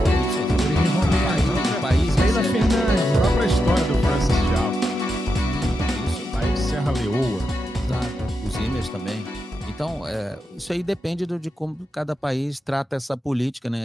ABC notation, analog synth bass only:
X:1
M:4/4
L:1/16
Q:"Swing 16ths" 1/4=113
K:Edor
V:1 name="Analog synth bass" clef=bass
E,, z2 D,, E,, E,, z D,, z B,,, B,,,2 z2 E,, G,,, | A,,, z2 G,,, A,,, A,,, z G,,, E,,, B,,, B,,,2 z A,,, B,,, F,,, | E,,,3 z3 G,,, G,,, z E,,, E,,, z2 E,, z G,,, | A,,,3 z3 B,,, B,,, z A,,, A,,, z2 A,, z F,,, |
E,,,3 z3 G,,, G,,, z E,,, E,,, z2 E,, z G,,, | A,,,3 z3 B,,, B,,, A,,, z B,,, A,,, z C,, B,,, G,,, |]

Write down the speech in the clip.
O- Isso aí, Origem romena. A Leila recebe- A Fernandes. própria história do Francis Tiafo, né? Sim, Então, isso. O pai de Serra Leoa. Então, exato. os Imers também. Então, é, isso aí depende do- de como cada país trata essa política, né?